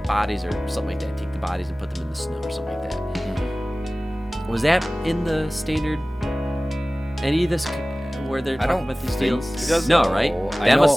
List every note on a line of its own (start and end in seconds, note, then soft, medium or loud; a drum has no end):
0.00 0.49 G#3 medium
0.00 0.54 B3 medium
0.00 0.51 D#4 medium
0.00 0.53 F#4 medium
0.00 0.53 C5 medium
0.00 0.53 C#5 medium
0.00 0.53 D#5 soft
0.00 0.53 B5 medium
0.04 0.48 B1 medium
0.04 0.27 B4 medium
0.04 0.27 G#5 medium
0.04 kick medium
0.04 closed hi-hat medium
0.28 0.73 F#5 medium
0.49 1.43 G#3 medium
0.49 1.43 C#4 medium
0.49 1.44 D#4 medium
0.49 1.45 E4 medium
0.49 kick loud
0.49 closed hi-hat medium
0.53 2.86 C#2 medium
0.53 1.45 B4 medium
1.00 closed hi-hat soft
1.47 closed hi-hat medium
1.95 closed hi-hat medium
2.19 2.41 B3 soft
2.19 2.41 G#4 medium
2.43 2.66 D#4 soft
2.43 2.65 B4 medium
2.43 2.65 E5 medium
2.43 closed hi-hat soft
2.67 2.89 E4 medium
2.67 2.89 C#5 medium
2.67 2.89 F#5 medium
2.90 3.34 F#1 medium
2.90 3.13 F#4 soft
2.90 3.13 D#5 soft
2.90 3.34 B5 medium
2.90 closed hi-hat medium
3.14 3.59 G#4 soft
3.14 3.59 E5 soft
3.14 snare medium
3.36 4.29 G#1 medium
3.36 4.29 G#3 medium
3.36 6.87 G#3 medium
3.36 4.30 B3 medium
3.36 4.31 D#4 medium
3.36 4.31 F#4 medium
3.36 4.32 B4 medium
3.36 kick loud
3.36 closed hi-hat medium
3.41 4.32 B4 medium
3.84 4.79 F#4 medium
3.84 closed hi-hat soft
4.32 5.72 F#1 medium
4.32 4.56 A4 medium
4.32 closed hi-hat medium
4.56 5.74 B4 medium
4.78 5.72 G#3 medium
4.78 4.86 A#3 medium
4.78 5.73 D#4 medium
4.78 6.33 F#4 medium
4.78 5.74 F#4 medium
4.78 closed hi-hat medium
4.82 5.75 B3 medium
4.82 5.75 G#4 medium
4.82 clap loud
5.27 6.32 D#4 medium
5.27 closed hi-hat soft
5.75 6.20 B1 medium
5.75 6.23 B4 medium
5.75 kick medium
5.75 closed hi-hat medium
6.21 8.58 C#2 medium
6.21 9.09 C#3 medium
6.21 7.14 G#3 medium
6.21 7.15 C#4 medium
6.21 7.17 G#4 medium
6.21 7.16 D#5 medium
6.21 kick loud
6.21 closed hi-hat medium
6.25 7.17 E4 medium
6.25 7.17 B4 medium
6.71 7.64 E4 medium
6.71 closed hi-hat soft
7.18 8.61 G#4 medium
7.18 closed hi-hat medium
7.64 8.58 G#3 medium
7.64 8.58 C#4 medium
7.64 9.09 E4 medium
7.64 8.59 D#5 medium
7.64 clap loud
7.64 closed hi-hat medium
7.69 8.60 E4 medium
7.69 8.60 C#5 medium
8.13 9.57 B3 medium
8.13 closed hi-hat soft
8.61 9.05 F#1 medium
8.61 10.91 G#4 medium
8.61 kick medium
8.61 closed hi-hat medium
9.07 10.06 G#1 loud
9.07 10.91 G#2 medium
9.07 10.00 G#3 medium
9.07 10.01 B3 medium
9.07 10.02 D#4 medium
9.07 10.03 D#4 medium
9.07 kick loud
9.07 closed hi-hat medium
9.11 10.02 F#4 medium
9.11 10.03 B4 medium
9.57 10.52 B3 medium
9.57 closed hi-hat soft
10.04 10.91 F#1 medium
10.04 10.91 D#4 medium
10.04 closed hi-hat medium
10.50 10.91 G#3 medium
10.50 10.91 B3 medium
10.50 10.91 D#4 medium
10.50 clap loud
10.50 closed hi-hat medium
10.54 10.91 F#4 medium
10.54 10.91 G#4 medium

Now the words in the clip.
bodies or, or something like that. Take the bodies and put them in the snow or something like that. Mm-hmm. Was that in the standard? Any of this where they're talking about these deals? No, right? I That must